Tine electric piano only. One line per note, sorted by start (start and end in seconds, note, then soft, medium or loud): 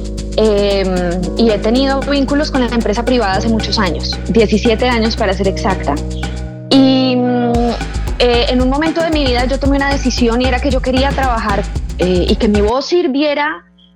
0.00 1.17 G#3 medium
0.00 1.18 D#4 medium
0.00 1.19 F#4 medium
0.00 1.19 A#4 medium
0.00 1.20 B4 medium
0.00 1.21 C#5 medium
1.20 3.28 G#3 medium
1.20 3.29 D#4 medium
1.20 3.29 F#4 medium
1.24 3.30 A#4 medium
1.24 3.31 B4 medium
1.24 3.31 C#5 medium
3.30 5.38 B2 medium
3.30 5.39 F#3 medium
3.30 5.40 D#4 medium
3.35 5.41 A#4 medium
3.35 5.42 C#5 medium
5.41 6.71 B2 medium
5.41 6.72 F#3 medium
5.41 6.73 D#4 medium
5.46 6.74 A#4 medium
5.46 6.75 D#5 medium
6.74 7.54 B2 medium
6.74 7.54 F#3 soft
6.74 7.55 D#4 soft
6.74 7.02 A#4 medium
6.74 7.01 D#5 medium
7.02 7.27 B4 medium
7.02 7.27 D#5 medium
7.28 7.41 D#5 medium
7.28 7.41 F#5 medium
7.42 7.67 B4 medium
7.42 7.67 D#5 medium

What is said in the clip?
eh, y he tenido vínculos con la empresa privada hace muchos años, 17 años para ser exacta. Y eh, en un momento de mi vida yo tomé una decisión y era que yo quería trabajar eh, y que mi voz sirviera